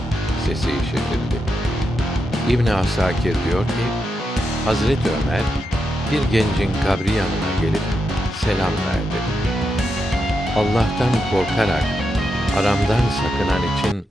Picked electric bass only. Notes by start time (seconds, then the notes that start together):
Already playing: D#1
0.12 G#1
0.29 D#1
0.46 D#1
0.63 F1
0.80 D#1
0.98 D#1
1.14 D#1
1.31 D#1
1.49 G#1
1.65 D#1
1.82 D#1
1.99 F1
2.16 D#1
2.32 D#1
2.50 D#1
2.67 D#1
2.84 G#1
3.01 D#1
3.18 D#1
3.34 F1
3.52 D#1
3.69 A#1
4.37 D#1
4.71 C#2
4.88 D#1
5.05 D#1
5.22 D#1
5.38 C#2
5.56 muted picked electric bass stroke
5.73 D#1
6.06 C#2
6.24 D#1
6.41 D#1
6.57 D#1
6.75 C#2
6.91 muted picked electric bass stroke
7.08 G#1
7.42 F#2
7.58 G#1
7.76 G#1
7.92 G#1
8.09 F#1
8.43 G#1
8.77 F#2
8.94 G#1
9.11 A#1
9.29 G#1
9.45 B1
9.79 F#1
9.97 F#1
10.13 C#2
10.30 F#1
10.48 F#1
10.64 F#1
10.80 F#1
10.98 F#1
11.14 F#1
11.31 F#1
11.49 A#1
11.65 F#1
11.81 F#1
11.99 C#2
12.15 C#2
12.33 D#1
12.49 C#2
12.67 C#2
12.82 G#1
12.99 C#2
13.17 C#2
13.33 C#2
13.50 C#2
13.67 C#2
13.84 C#2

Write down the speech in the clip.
sesi işitildi. İbn Asakir diyor ki, Hazret Ömer bir gencin kabri yanına gelip selam verdi. Allah'tan korkarak haramdan sakınan için